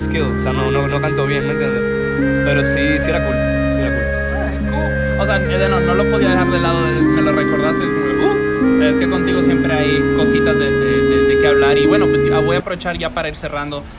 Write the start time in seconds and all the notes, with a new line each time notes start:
Already playing: D#2 C#3 G#3 D#4 F4 G#4
0.20 G4
0.59 G#4
1.36 C#2
1.41 A#4
2.18 C#4 C5
2.62 C#5
3.04 D#5
3.87 C#5
4.60 G#3
4.66 C5
5.45 A#4
6.20 C4 F4
7.00 D#4
7.06 G4
7.80 D#2
7.85 G#4
8.60 C4 A#4
9.02 G#4
9.42 C#4
10.22 A#3
11.84 D#4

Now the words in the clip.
skill. O sea, no, no, no canto bien, ¿me entiendes? Pero sí, sí era cool. Sí era cool. Alright, cool. O sea, no, no lo podía dejar de lado, me lo recordaste, es como, uh, es que contigo siempre hay cositas de, de, de, qué hablar. Y bueno, pues voy a aprovechar ya para ir cerrando,